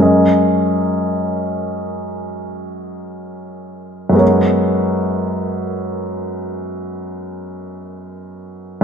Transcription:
Already playing: F#2 G#3 C#4
0.00 A#4 D#5
4.10 F#2 G#3
4.14 B3 A#4
4.19 C#5

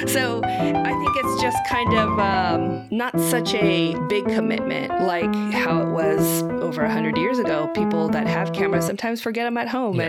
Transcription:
Already playing: A2 G3 C4 D5
0.43 F#5
0.58 E3 G3 D4 E5
0.75 G5
0.91 B5
1.06 D6
1.23 A2 G3 C4 C6
1.39 A5
1.55 G5
1.71 B5
1.86 F#2 E3 A3 C6
1.97 D6
2.08 C6
2.19 B5
2.34 F#5
2.49 A2 G3 C4
3.14 E3 E4
3.46 G3 G4
3.61 E3 E4
3.94 B3 B4
4.25 A3 A4
4.58 C4 C5
4.90 F4 F5
5.21 G#3 G#4
5.54 B3 B4
5.70 E3 E4
6.01 G3 G4
6.17 E3 E4
6.49 B3 B4
6.81 A3 A4
7.13 B3 B4
7.44 E4 E5
7.76 G#3 G#4
8.08 A3 A4
8.25 E3 E4
8.57 G3 G4
8.73 E3 E4

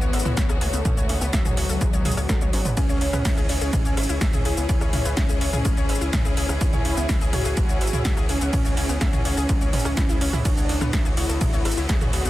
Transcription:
Already playing: D3 E3 B3 F#4 B4 C#5 F#5
0.01 C#2 C#5, shaker
0.13 G#1 E5, open hi-hat, shaker
0.19 shaker
0.25 C#2 E4, mid tom, shaker
0.37 C#2 E5, kick, snare, shaker
0.49 C#2 G#4, cross-stick, shaker
0.61 C#2 A3 G#4, open hi-hat, shaker
0.73 C#2 B3, shaker
0.85 C#4, kick, mid tom, shaker
0.97 C#2 C#5, shaker
1.09 C#2 C#4, open hi-hat, shaker
1.21 C#2 B3, shaker
1.33 F#3 E5, kick, cross-stick, snare, shaker
1.45 C#2 G#4, mid tom, shaker
1.57 C#2 C#5, open hi-hat, shaker
1.69 C#2 A4, shaker
1.81 G#1 G#3, kick, shaker
1.93 C#2 C#5, shaker
2.05 C#2 G#4, mid tom, open hi-hat, shaker
2.11 shaker
2.17 C#2 C#5, cross-stick, shaker
2.29 G#1 A4, kick, snare, high tom, shaker
2.41 C#2 C#5, high tom, shaker
2.53 G#1 C#4, open hi-hat, shaker
2.65 G#1 B3, mid tom, shaker
2.77 C#2 E3 C#4 E4 G#4, kick, ride, shaker
2.84 G#4
2.89 C#2 C#5 G#5, shaker
3.01 C#2 C#4, open hi-hat
3.13 C#2 B3, cross-stick, mid tom, shaker
3.25 C#2 E5, kick, snare, ride, shaker
3.37 C#2 G#4, shaker
3.49 C#2 C#4 C#5, open hi-hat, shaker
3.61 C#2 G#4, shaker
3.73 G#1 G#3, kick, mid tom, ride, shaker
3.85 C#2 C#5, shaker
3.97 G#1 E5, cross-stick, open hi-hat, shaker
4.03 shaker
4.09 C#2 E4, shaker
4.21 E5, kick, snare, ride, shaker
4.33 C#2 G#4, mid tom, shaker
4.45 C#2 E4 G#4, open hi-hat, shaker
4.57 C#2 B3, shaker
4.69 C#2 C#4, kick, ride, shaker
4.81 C#2 C#5, cross-stick, shaker
4.93 C#2 C#4, mid tom, open hi-hat
5.05 C#2 B3, shaker
5.17 C#4 E5, kick, snare, ride, shaker
5.29 C#2 G#4, shaker
5.41 C#2 C#5, open hi-hat, shaker
5.53 C#2 G#4, mid tom, shaker
5.65 G#1 G#3, kick, cross-stick, ride, shaker
5.77 C#2 C#5, shaker
5.89 G#1 E5, open hi-hat, shaker
5.95 shaker
6.01 C#2 E4, shaker
6.13 C#2 E5, kick, snare, mid tom, ride, shaker
6.19 F#5
6.25 C#2 G#4, shaker
6.37 C#2 G#4, open hi-hat, shaker
6.49 C#2 B3, cross-stick, shaker
6.61 C#2 C#4 E4, kick, ride, shaker
6.73 C#2 C#5, mid tom, shaker
6.85 C#2 C#4, open hi-hat
6.97 C#2 B3, shaker
7.09 E5, kick, snare, ride, shaker
7.21 C#2 G#4, shaker
7.33 C#2 F#4 C#5, cross-stick, mid tom, open hi-hat, shaker
7.45 C#2 G#4, shaker
7.57 G#1 G#3, kick, ride, shaker
7.69 C#2 C#5, shaker
7.81 G#1 E5, open hi-hat, shaker
7.87 shaker
7.93 C#2 E4, mid tom, shaker
8.05 E5, kick, snare, ride, shaker
8.17 C#2 G#4, cross-stick, shaker
8.29 C#2 C#4 G#4, open hi-hat, shaker
8.41 C#2 B3, shaker
8.53 C#4, kick, mid tom, ride, shaker
8.65 C#2 C#5, shaker
8.77 C#2 C#4, open hi-hat, shaker
8.89 C#2 B3, shaker
9.01 C#2 C#4 E5, kick, cross-stick, snare, ride, shaker
9.13 C#2 G#4, mid tom, shaker
9.25 C#2 C#5, open hi-hat, shaker
9.37 C#2 G#4, shaker
9.49 G#1 G#3, kick, ride, shaker
9.61 C#2 C#5, shaker
9.73 G#1 C#4, mid tom, open hi-hat, shaker
9.79 shaker
9.85 C#2 C#4, cross-stick, shaker
9.97 C#2 E4, kick, snare, ride, shaker
10.09 C#2 E4, shaker
10.21 C#2 C#4, open hi-hat, shaker
10.33 C#2 E4, mid tom, shaker
10.45 D3 B3 C#4 D4 F#4, kick, ride, shaker
10.54 C#2 C#5 D6, shaker
10.69 C#2 C#4 B5, open hi-hat
10.81 C#2 B3, cross-stick, mid tom, shaker
10.93 C#2 E5, kick, snare, ride, shaker
11.05 C#2 G#4, shaker
11.17 C#2 E4 C#5, open hi-hat, shaker
11.29 C#2 A4, shaker
11.41 G#1 G#3, kick, mid tom, ride, shaker
11.53 C#2 C#5, shaker
11.65 G#1 E5, cross-stick, open hi-hat, shaker
11.71 shaker
11.77 C#2 E4, shaker
11.89 C#2 G#4, kick, snare, ride, shaker
12.01 C#2 G#4, mid tom, shaker
12.13 C#2 F#4 G#4, open hi-hat, shaker
12.25 C#2 B3, shaker

